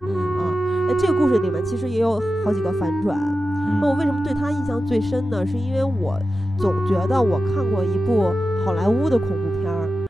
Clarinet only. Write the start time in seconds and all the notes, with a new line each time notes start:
0.00 F#4
0.07 G4
0.15 F#4
1.41 G4
2.16 A4
2.45 G4
2.82 D#4
3.03 D#4
3.09 D4
6.60 F#4
7.08 G4
7.16 F#4
7.23 G4
8.22 A4
8.82 G4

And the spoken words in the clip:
嗯啊，哎，这个故事里面其实也有好几个反转。嗯那我为什么对他印象最深呢？是因为我总觉得我看过一部好莱坞的恐怖片